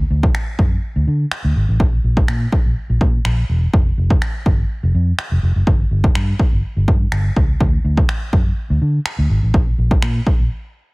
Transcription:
0.10 0.27 D2 loud
0.23 kick loud
0.35 finger snap loud
0.59 0.75 F#2 medium
0.59 kick medium
0.96 1.04 D2 loud
1.07 1.24 D3 medium
1.31 finger snap loud
1.44 1.52 D2 medium
1.56 1.65 G#1 medium
1.69 1.76 A1 medium
1.80 kick loud
2.04 2.21 A#1 loud
2.17 kick loud
2.28 2.45 A#2 loud
2.28 finger snap loud
2.52 kick medium
2.65 2.73 A#1 medium
2.90 2.97 A#1 medium
3.01 3.18 A#2 medium
3.01 kick medium
3.25 3.42 A#1 medium
3.25 finger snap loud
3.49 3.66 E1 medium
3.73 3.90 F1 medium
3.73 kick loud
3.98 4.14 F1 medium
4.10 kick loud
4.22 finger snap loud
4.46 4.63 G1 medium
4.46 kick medium
4.83 4.91 F1 medium
4.95 5.11 F2 loud
5.19 finger snap loud
5.32 5.39 F1 medium
5.43 5.52 F1 medium
5.56 5.63 F#1 medium
5.67 5.84 G1 loud
5.67 kick loud
5.91 6.08 G1 medium
6.04 kick loud
6.15 6.32 G2 loud
6.15 finger snap loud
6.39 kick medium
6.52 6.60 G1 medium
6.76 6.84 G1 medium
6.88 7.05 G2 medium
6.88 kick medium
7.12 7.29 G1 medium
7.12 finger snap loud
7.36 7.53 C#2 medium
7.36 kick loud
7.60 7.77 D2 medium
7.60 kick loud
7.85 8.01 D2 medium
7.97 kick loud
8.09 finger snap loud
8.33 8.50 F#2 medium
8.33 kick medium
8.70 8.78 D2 loud
8.82 8.98 D3 loud
9.06 finger snap loud
9.18 9.26 D2 medium
9.30 9.39 G#1 medium
9.43 9.51 A1 medium
9.54 9.71 A#1 medium
9.54 kick loud
9.78 9.95 A#1 medium
9.91 kick loud
10.02 10.19 A#2 loud
10.02 finger snap loud
10.27 kick medium
10.39 10.47 A#1 medium

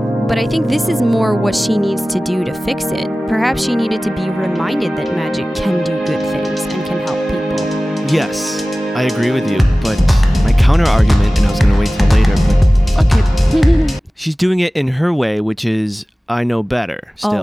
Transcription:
0.00 1.50 A#2 medium
0.00 1.49 C#3 medium
0.00 1.48 G#3 medium
0.00 1.50 C4 medium
0.00 1.50 C#4 medium
0.00 1.50 D#4 medium
0.00 1.50 F4 medium
0.00 1.51 F4 medium
0.00 1.50 G#4 medium
0.00 3.50 A#4 medium
0.00 1.49 C5 medium
0.00 closed hi-hat medium
0.15 closed hi-hat soft
0.40 closed hi-hat soft
0.52 closed hi-hat medium
0.65 closed hi-hat soft
0.90 closed hi-hat soft
1.02 closed hi-hat medium
1.52 5.52 D#3 medium
1.52 5.52 G3 medium
1.52 5.53 A#3 medium
1.52 5.52 A#3 medium
1.52 5.53 D#4 medium
1.52 5.53 G4 medium
1.52 5.52 G4 medium
1.52 closed hi-hat medium
2.03 closed hi-hat medium
2.17 closed hi-hat soft
2.42 closed hi-hat soft
2.53 closed hi-hat medium
2.67 closed hi-hat soft
3.04 closed hi-hat medium
3.53 9.55 C5 medium
3.53 closed hi-hat medium
4.05 closed hi-hat medium
4.18 closed hi-hat soft
4.44 closed hi-hat soft
4.55 closed hi-hat medium
4.69 closed hi-hat soft
5.06 closed hi-hat medium
5.56 9.55 D#3 medium
5.56 9.55 G#3 medium
5.56 9.55 C4 medium
5.56 9.56 C4 medium
5.56 9.56 D#4 medium
5.56 7.55 G#4 medium
5.56 9.56 G#4 medium
5.56 closed hi-hat medium
6.07 closed hi-hat medium
6.20 closed hi-hat soft
6.45 closed hi-hat soft
6.57 closed hi-hat medium
6.70 closed hi-hat soft
7.07 closed hi-hat medium
7.58 9.57 A#4 medium
7.58 closed hi-hat medium
7.71 closed hi-hat soft
7.97 closed hi-hat soft
8.09 closed hi-hat medium
8.22 closed hi-hat soft
8.47 closed hi-hat soft
8.59 closed hi-hat medium
8.72 closed hi-hat soft
9.09 closed hi-hat medium
9.23 closed hi-hat soft
9.48 closed hi-hat soft
9.59 9.69 F1 loud
9.59 13.59 D#3 medium
9.59 13.59 F3 medium
9.59 13.99 G#3 medium
9.59 13.99 C4 medium
9.59 13.59 F4 medium
9.59 finger snap medium
9.59 kick loud
9.59 closed hi-hat medium
9.85 open hi-hat medium
9.98 10.30 F1 medium
9.98 closed hi-hat soft
9.98 mid tom medium
10.10 kick loud
10.10 clap loud
10.10 closed hi-hat medium
10.23 finger snap medium
10.23 closed hi-hat soft
10.23 mid tom medium
10.35 10.45 F1 medium
10.35 open hi-hat loud
10.35 mid tom medium
10.48 10.80 F1 medium
10.48 closed hi-hat soft
10.60 kick loud
10.60 closed hi-hat medium
10.74 closed hi-hat soft
10.85 10.95 D#1 loud
10.85 open hi-hat medium
10.99 kick medium
10.99 closed hi-hat soft
11.11 kick loud
11.11 clap loud
11.11 closed hi-hat medium
11.24 closed hi-hat soft
11.36 11.46 F1 medium
11.36 open hi-hat loud
11.49 closed hi-hat soft
11.61 11.71 F1 loud
11.61 finger snap medium
11.61 kick loud
11.61 closed hi-hat medium
11.74 clap soft
11.86 open hi-hat medium
12.00 12.32 F1 medium
12.00 finger snap medium
12.00 closed hi-hat soft
12.00 mid tom medium
12.11 kick loud
12.11 clap loud
12.11 closed hi-hat medium
12.25 finger snap medium
12.25 closed hi-hat soft
12.25 mid tom medium
12.37 12.46 F1 medium
12.37 open hi-hat medium
12.37 mid tom medium
12.50 12.82 F1 medium
12.50 closed hi-hat soft
12.62 kick loud
12.62 closed hi-hat medium
12.75 closed hi-hat soft
12.87 12.97 D#1 loud
12.87 open hi-hat medium
13.00 kick medium
13.00 closed hi-hat soft
13.12 kick loud
13.12 clap loud
13.12 closed hi-hat medium
13.26 closed hi-hat soft
13.37 13.47 F1 medium
13.37 open hi-hat medium
13.51 closed hi-hat soft
13.63 13.72 A#1 loud
13.63 13.99 C#3 medium
13.63 13.99 A#3 medium
13.63 13.99 D#4 medium
13.63 finger snap loud
13.63 kick loud
13.63 closed hi-hat medium
13.88 open hi-hat loud

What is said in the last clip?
But I think this is more what she needs to do to fix it. Perhaps she needed to be reminded that magic can do good things and can help people. Yes, I agree with you, but my counter argument, and I was going to wait till later, but fuck it. she's doing it in her way, which is I know better still.